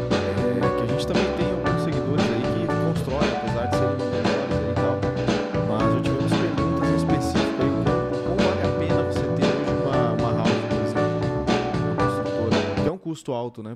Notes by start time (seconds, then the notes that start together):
Already playing: B2
0.10 F#1 D4 F#4 B4 D5, snare, closed hi-hat
0.36 B2 D4 F#4 B4 D5, kick, closed hi-hat
0.61 B1 D4 F#4 B4 C#5, kick, closed hi-hat
0.87 D4 F#4 B4 D5, kick, closed hi-hat
1.02 D2
1.14 C#2 D4 F#4 B4 D5, snare, closed hi-hat
1.39 B1 D4 F#4 B4 D5, kick, closed hi-hat
1.64 A1 A2 D4 F#4 A4 D5, kick, closed hi-hat
1.90 D4 F#4 A4 D5, kick, closed hi-hat
2.05 A1
2.16 A2 D4 F#4 A4 D5, snare, closed hi-hat
2.42 A2 D4 F#4 A4 D5, kick, closed hi-hat
2.68 A1 D4 F#4 A4 D5, closed hi-hat
2.95 kick, closed hi-hat
3.08 C#2, snare
3.20 D5 E5, snare, closed hi-hat
3.34 F#5
3.47 B1 A5, kick, closed hi-hat
3.60 F#1 F#5
3.72 G1 G2 D4 G4 B4 D5, kick, closed hi-hat
3.99 D4 G4 B4 D5, closed hi-hat
4.12 G1, snare
4.24 D4 G4 B4 D5, snare, closed hi-hat
4.50 E1 D4 G4 B4 D5, kick, closed hi-hat
4.64 F#1
4.76 G1 D4 G4 B4 D5, kick, closed hi-hat
5.02 D4 G4 B4 D5, kick, closed hi-hat
5.15 B1, snare
5.27 D4 G4 B4 D5, snare, closed hi-hat
5.53 A1 D4 G4 B4 D5, kick, open hi-hat
5.67 G#1
5.79 A1 A2 C#4 E4 A4 C#5, kick, closed hi-hat
6.04 C#4 E4 A4 C#5, kick, closed hi-hat
6.19 A1, snare
6.30 C#4 E4 A4 C#5, snare, closed hi-hat
6.56 E1 C#4 E4 A4 C#5 C#6, kick, closed hi-hat
6.81 E2 C#4 E4 A4 C#5 A5, closed hi-hat
7.07 C#4 E4 A4 C#5 F#5, kick, closed hi-hat
7.22 E1
7.34 C#4 E4 A4 C#5 E5, snare, closed hi-hat
7.59 G1 C#4 E4 A4 C#5 E5, kick, open hi-hat
7.74 A#1
7.85 B1 B2 D4 F#4 B4 D5, kick, closed hi-hat
8.11 D4 F#4 B4 D5, closed hi-hat
8.26 B1
8.37 F#1 D4 F#4 B4 D5, snare, closed hi-hat
8.63 D4 F#4 B4 D5, kick, closed hi-hat
8.77 F#2
8.89 F#1 D4 F#4 B4 D5, kick, closed hi-hat
9.15 D4 F#4 B4 D5, kick, closed hi-hat
9.29 A1
9.40 D4 F#4 B4 D5, snare, closed hi-hat
9.66 G1 D4 F#4 B4 D5, kick, open hi-hat
9.79 G#1
9.92 A1 A2 D4 F#4 A4 D5, kick, closed hi-hat
10.18 D4 F#4 A4 D5, kick, closed hi-hat
10.31 A1
10.44 A2 D4 F#4 A4 D5, snare, closed hi-hat
10.70 A2 D4 F#4 A4 D5, kick, closed hi-hat
10.95 A1 D4 F#4 A4 D5, closed hi-hat
11.21 D4 F#4 A4 D5 A5, kick, closed hi-hat
11.35 C#2
11.46 B1 D4 F#4 A4 D5 F#5, snare, closed hi-hat
11.73 A1 D4 F#4 A4 D5, kick, closed hi-hat
11.98 G1 G2 D4 G4 B4 D5, kick, closed hi-hat
12.25 D4 G4 B4 D5, closed hi-hat
12.38 G1
12.50 G1 D4 G4 B4 E5, snare, closed hi-hat
12.76 G2 D4 G4 B4 D5, kick, closed hi-hat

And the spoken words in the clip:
é, que a gente também tem alguns seguidores aí que constroem, apesar de serem menores aí e tal. Mas já tivemos perguntas em específico aí, o quão, o quão vale a pena você ter hoje uma, uma house, por exemplo, uma construtora. Porque é um custo alto, né?